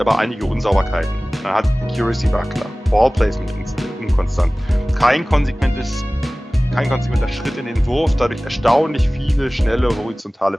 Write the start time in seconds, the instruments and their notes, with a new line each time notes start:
Already playing: grand piano G#3 C#4 D#4 F4 B4, string section B3 C#4 F4
0.11 snare, closed hi-hat
0.41 upright bass F1, grand piano G#3 C#4 D#4 F4 B4, closed hi-hat
0.71 upright bass G#1, string section G#3 B3 D#4 F#4, grand piano G#3 B3 D#4 F#4 A#4, violin section F#5, kick, closed hi-hat
1.02 violin section C#5, closed hi-hat
1.21 upright bass C#2
1.33 snare, closed hi-hat
1.64 upright bass B1, violin section D#5, kick, closed hi-hat
1.81 grand piano G#3 B3 D#4 F#4 A#4
1.95 violin section F5, closed hi-hat
2.23 upright bass G#1, grand piano G#3 B3 D#4 F#4 A#4, violin section F#5, kick, closed hi-hat
2.44 closed hi-hat
2.56 snare, closed hi-hat
2.86 upright bass F#1, kick, closed hi-hat
3.16 upright bass G#1, grand piano G#3 B3 D#4 F#4 A#4, kick, closed hi-hat
3.48 closed hi-hat
3.66 upright bass G#1
3.77 grand piano G#3 B3 D#4 F#4 A#4, snare, closed hi-hat
4.09 upright bass F#1, kick, closed hi-hat
4.39 kick, closed hi-hat
4.57 snare
4.69 upright bass G#1, grand piano G#3 B3 D#4 F#4 A#4, kick, closed hi-hat
4.89 kick, closed hi-hat
5.00 snare, closed hi-hat
5.30 upright bass F#1, grand piano G#3 B3 D#4 F#4 A#4, kick, closed hi-hat
5.61 upright bass G#1, grand piano G#3 C#4 D#4 F4 B4, string section B3 C#4 F4, violin section F5, kick, closed hi-hat
5.92 violin section C#5, closed hi-hat
6.11 upright bass C#2
6.23 snare, closed hi-hat
6.53 upright bass B1, violin section D#5, kick, closed hi-hat
6.71 grand piano G#3 C#4 D#4 F4 B4
6.84 violin section F5, closed hi-hat
7.14 upright bass G#1, grand piano G#3 C#4 D#4 F4 B4, violin section G#5, kick, closed hi-hat
7.34 closed hi-hat
7.45 snare, closed hi-hat
7.76 upright bass F1, kick, closed hi-hat
8.06 upright bass G#1, grand piano G#3 C#4 D#4 F4 B4, kick, closed hi-hat
8.38 closed hi-hat
8.56 upright bass G#1
8.67 grand piano G#3 C#4 D#4 F4 B4, snare, closed hi-hat
8.99 upright bass F1, kick, closed hi-hat
9.28 kick, closed hi-hat
9.47 snare
9.58 upright bass G#1, grand piano G#3 C#4 D#4 F4 B4, kick, closed hi-hat
9.79 kick
9.90 snare, closed hi-hat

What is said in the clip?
aber einige Unsauberkeiten. Er hat Accuracy-Wackler, Ball-Placement inkonstant, kein konsequentes kein konsequenter Schritt in den Wurf, dadurch erstaunlich viele schnelle horizontale